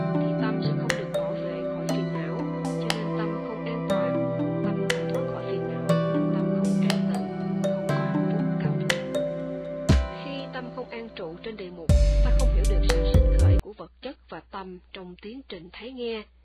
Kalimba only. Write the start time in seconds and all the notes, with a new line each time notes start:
Already playing: E5
0.89 C5
1.14 D5
1.89 E5
3.90 D5
4.90 B4
5.14 C5
5.89 D5
6.90 E5
7.15 F#5
7.64 D5
7.89 E5
8.90 C5
9.15 D5
9.89 E5
11.90 D5
12.89 B4
13.14 C5